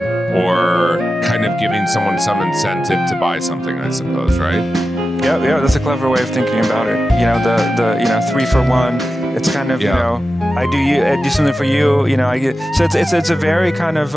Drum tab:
RD |------|------|------|xxx-x-|
SD |------|------|------|--o-o-|
BD |------|------|------|o-----|

RD |x-x-x-|xxx-x-|x-x-x-|------|
SD |--o-o-|--o-o-|--o-o-|------|
BD |o-----|o-----|o-----|------|

RD |------|------|
SD |------|------|
BD |------|------|